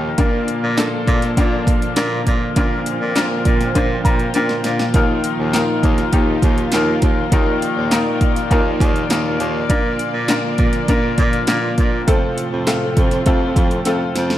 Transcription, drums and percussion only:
0.18 kick medium
0.18 closed hi-hat medium
0.48 closed hi-hat medium
0.78 snare loud
0.78 clap medium
0.78 closed hi-hat medium
1.07 kick medium
1.07 closed hi-hat medium
1.22 snare soft
1.22 closed hi-hat soft
1.37 kick medium
1.37 closed hi-hat medium
1.67 kick medium
1.67 closed hi-hat medium
1.82 closed hi-hat soft
1.96 snare loud
1.96 clap medium
1.96 closed hi-hat medium
2.27 kick medium
2.27 closed hi-hat medium
2.56 kick loud
2.56 closed hi-hat medium
2.86 closed hi-hat medium
3.16 snare loud
3.16 clap medium
3.16 closed hi-hat medium
3.45 kick medium
3.45 closed hi-hat medium
3.61 snare soft
3.61 closed hi-hat soft
3.75 kick medium
3.75 closed hi-hat medium
4.05 kick medium
4.05 closed hi-hat medium
4.19 closed hi-hat soft
4.34 snare soft
4.34 closed hi-hat medium
4.49 snare medium
4.64 snare medium
4.64 closed hi-hat medium
4.79 snare medium
4.94 kick loud
4.94 closed hi-hat medium
5.24 closed hi-hat medium
5.54 snare loud
5.54 clap medium
5.54 closed hi-hat medium
5.83 kick medium
5.83 closed hi-hat medium
5.98 snare soft
5.98 closed hi-hat soft
6.13 kick medium
6.13 closed hi-hat medium
6.42 kick medium
6.42 closed hi-hat medium
6.58 closed hi-hat soft
6.72 snare medium
6.72 clap medium
6.72 closed hi-hat medium
7.02 kick medium
7.02 closed hi-hat medium
7.32 kick loud
7.32 closed hi-hat medium
7.62 closed hi-hat medium
7.91 snare loud
7.91 clap medium
7.91 closed hi-hat medium
8.21 kick medium
8.21 closed hi-hat medium
8.36 snare soft
8.36 closed hi-hat soft
8.51 kick medium
8.51 closed hi-hat medium
8.80 kick medium
8.80 closed hi-hat medium
8.96 closed hi-hat soft
9.10 snare loud
9.10 clap medium
9.10 closed hi-hat medium
9.40 closed hi-hat medium
9.70 kick loud
9.70 closed hi-hat medium
9.99 closed hi-hat medium
10.28 snare loud
10.28 clap medium
10.28 closed hi-hat medium
10.58 kick medium
10.58 closed hi-hat medium
10.73 snare soft
10.73 closed hi-hat soft
10.88 kick medium
10.88 closed hi-hat medium
11.18 kick medium
11.18 closed hi-hat medium
11.33 closed hi-hat soft
11.47 snare loud
11.47 clap medium
11.47 closed hi-hat medium
11.78 kick medium
11.78 closed hi-hat medium
12.08 kick medium
12.08 closed hi-hat medium
12.38 closed hi-hat medium
12.67 snare loud
12.67 clap medium
12.67 closed hi-hat medium
12.97 kick medium
12.97 closed hi-hat medium
13.11 snare soft
13.11 closed hi-hat soft
13.26 kick medium
13.26 closed hi-hat medium
13.56 kick medium
13.56 closed hi-hat medium
13.71 closed hi-hat soft
13.85 snare medium
13.85 closed hi-hat medium
14.16 snare medium
14.16 closed hi-hat medium
14.30 snare medium

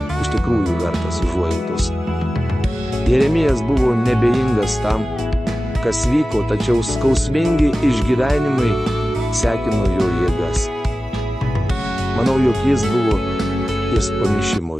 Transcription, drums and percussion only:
0.09 open hi-hat medium
0.37 kick loud
0.37 closed hi-hat medium
0.66 closed hi-hat medium
0.80 closed hi-hat medium
0.94 snare loud
0.94 closed hi-hat medium
1.22 kick medium
1.22 closed hi-hat medium
1.51 closed hi-hat loud
1.79 kick medium
1.79 closed hi-hat medium
2.07 high tom soft
2.21 mid tom medium
2.36 mid tom medium
2.50 floor tom medium
2.64 kick loud
2.64 crash medium
2.92 closed hi-hat medium
3.06 kick medium
3.06 closed hi-hat medium
3.20 snare loud
3.20 closed hi-hat medium
3.49 kick medium
3.49 closed hi-hat medium
3.77 kick medium
3.77 closed hi-hat loud
4.06 closed hi-hat medium
4.34 snare loud
4.34 closed hi-hat medium
4.48 closed hi-hat soft
4.62 open hi-hat medium
4.90 kick loud
4.90 closed hi-hat medium
5.19 closed hi-hat medium
5.33 kick medium
5.47 snare loud
5.47 closed hi-hat medium
5.75 kick medium
5.75 closed hi-hat medium
6.03 kick medium
6.03 closed hi-hat loud
6.32 closed hi-hat medium
6.60 snare loud
6.60 closed hi-hat medium
6.74 closed hi-hat soft
6.88 open hi-hat medium
7.16 kick loud
7.16 closed hi-hat medium
7.45 closed hi-hat medium
7.59 kick medium
7.59 closed hi-hat medium
7.73 snare loud
7.73 closed hi-hat medium
8.01 kick medium
8.01 closed hi-hat medium
8.30 kick medium
8.30 closed hi-hat loud
8.58 closed hi-hat medium
8.86 snare loud
8.86 closed hi-hat medium
9.15 open hi-hat medium
9.43 kick loud
9.43 closed hi-hat medium
9.71 closed hi-hat medium
9.85 kick medium
9.85 closed hi-hat medium
10.00 snare loud
10.00 closed hi-hat medium
10.28 kick medium
10.28 closed hi-hat medium
10.56 kick medium
10.56 closed hi-hat loud
10.84 kick loud
10.84 closed hi-hat medium
11.13 snare medium
11.41 mid tom medium
11.55 floor tom medium
11.69 kick loud
11.69 crash medium
11.98 closed hi-hat medium
12.26 snare loud
12.26 closed hi-hat medium
12.26 tambourine medium
12.54 closed hi-hat medium
12.83 closed hi-hat loud
13.11 kick medium
13.11 closed hi-hat medium
13.39 snare loud
13.39 closed hi-hat medium
13.39 tambourine medium
13.68 closed hi-hat medium
13.96 kick loud
13.96 closed hi-hat medium
14.24 closed hi-hat medium
14.53 snare loud
14.53 closed hi-hat medium
14.53 tambourine medium

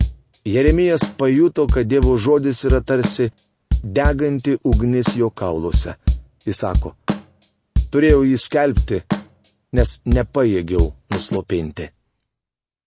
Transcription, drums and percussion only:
0.01 kick loud
0.01 closed hi-hat medium
0.34 closed hi-hat soft
0.68 kick medium
0.68 closed hi-hat medium
1.02 snare medium
1.02 clap medium
1.02 closed hi-hat medium
1.35 closed hi-hat soft
1.69 kick medium
1.69 closed hi-hat medium
2.03 kick loud
2.03 closed hi-hat medium
2.36 closed hi-hat soft
2.70 kick medium
2.70 closed hi-hat medium
3.04 snare medium
3.04 clap medium
3.04 closed hi-hat medium
3.38 closed hi-hat soft
3.71 kick medium
3.71 closed hi-hat medium
4.05 kick loud
4.05 closed hi-hat medium
4.39 closed hi-hat soft
4.72 kick medium
4.72 closed hi-hat medium
5.07 snare medium
5.07 clap medium
5.07 closed hi-hat medium
5.40 closed hi-hat soft
5.74 kick medium
5.74 closed hi-hat medium
6.07 kick loud
6.07 closed hi-hat medium
6.41 closed hi-hat soft
6.74 kick medium
6.74 closed hi-hat medium
7.09 snare loud
7.09 clap medium
7.09 closed hi-hat medium
7.42 closed hi-hat soft
7.76 kick medium
7.76 closed hi-hat medium
8.10 kick loud
8.10 closed hi-hat loud
8.43 closed hi-hat soft
8.77 kick medium
8.77 closed hi-hat medium
9.11 snare loud
9.11 clap medium
9.11 closed hi-hat medium
9.44 closed hi-hat soft
9.78 kick medium
9.78 closed hi-hat medium
10.12 kick loud
10.12 closed hi-hat medium
10.45 closed hi-hat soft
10.79 kick medium
10.79 closed hi-hat medium
11.13 snare soft
11.13 clap medium
11.31 snare medium

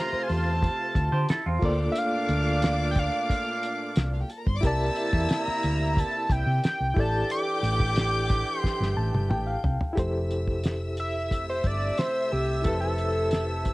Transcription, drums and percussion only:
0.29 open hi-hat medium
0.63 kick medium
0.63 closed hi-hat medium
0.95 kick medium
0.95 closed hi-hat medium
1.29 snare loud
1.29 closed hi-hat medium
1.63 kick loud
1.63 crash medium
1.96 closed hi-hat loud
2.29 closed hi-hat medium
2.62 snare loud
2.62 closed hi-hat loud
2.96 kick loud
2.96 snare soft
2.96 closed hi-hat medium
3.30 kick medium
3.30 closed hi-hat medium
3.63 closed hi-hat medium
3.96 snare loud
3.96 closed hi-hat loud
4.30 closed hi-hat medium
4.47 kick loud
4.63 kick loud
4.63 closed hi-hat loud
4.96 closed hi-hat medium
5.13 kick medium
5.29 snare loud
5.29 closed hi-hat medium
5.63 closed hi-hat medium
5.97 kick medium
5.97 closed hi-hat medium
6.30 kick loud
6.30 closed hi-hat medium
6.64 snare loud
6.64 closed hi-hat loud
6.97 kick loud
6.97 open hi-hat soft
7.30 closed hi-hat loud
7.64 closed hi-hat medium
7.80 kick medium
7.96 snare loud
7.96 closed hi-hat loud
8.30 kick loud
8.30 snare soft
8.30 closed hi-hat medium
8.64 kick medium
8.64 snare medium
8.82 snare medium
9.14 high tom medium
9.31 mid tom loud
9.64 floor tom loud
9.81 floor tom loud
9.97 kick loud
9.97 closed hi-hat loud
10.31 closed hi-hat medium
10.47 kick medium
10.64 snare loud
10.64 closed hi-hat medium
10.97 closed hi-hat medium
11.31 kick medium
11.31 closed hi-hat medium
11.64 kick medium
11.64 closed hi-hat medium
11.98 snare loud
11.98 closed hi-hat medium
12.31 open hi-hat soft
12.64 kick loud
12.64 closed hi-hat loud
12.98 closed hi-hat medium
13.31 snare loud
13.31 closed hi-hat medium
13.65 kick medium
13.65 closed hi-hat medium

